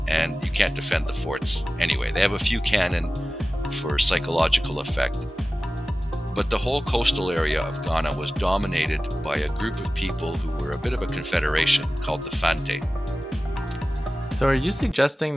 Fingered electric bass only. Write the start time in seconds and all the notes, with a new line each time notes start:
Already playing: C#2
0.17 C#3
0.43 C#2
0.67 C#3
0.92 D#2
1.17 A#1
1.31 muted fingered electric bass stroke
1.42 D#2
1.67 A#1
1.91 D#2
2.16 A#1
2.41 D#2
2.66 A#1
2.90 C#2
3.04 muted fingered electric bass stroke
3.15 C#3
3.29 muted fingered electric bass stroke
3.40 C#2
3.65 C#3
3.90 C#2
4.14 C#3
4.39 C#2
4.64 C#3
4.89 D#2
5.13 A#1
5.27 muted fingered electric bass stroke
5.38 D#2
5.63 A#1
5.88 D#2
6.13 A#1
6.38 D#2
6.62 A#1
6.87 C#2
7.01 muted fingered electric bass stroke
7.12 C#3
7.26 muted fingered electric bass stroke
7.37 C#2
7.61 C#3
7.86 C#2
8.11 C#3
8.36 C#2
8.61 C#3
8.85 D#2
9.10 A#1
9.24 muted fingered electric bass stroke
9.35 D#2
9.60 A#1
10.10 A#1
10.34 D#2
10.59 A#1
10.84 C#2
11.09 C#3
11.23 muted fingered electric bass stroke
11.33 C#2
11.58 C#3
11.83 C#2
12.08 C#3
12.22 muted fingered electric bass stroke
12.32 C#2
12.57 C#3
12.82 D#2
13.07 A#1
13.21 muted fingered electric bass stroke
13.32 D#2
13.57 A#1
13.81 D#2
14.06 A#1
14.31 D#2
14.56 A#1
14.80 C#2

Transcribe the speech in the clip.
and you can't defend the forts anyway. They have a few cannon for psychological effect, but the whole coastal area of Ghana was dominated by a group of people who were a bit of a confederation called the Fante. So, are you suggesting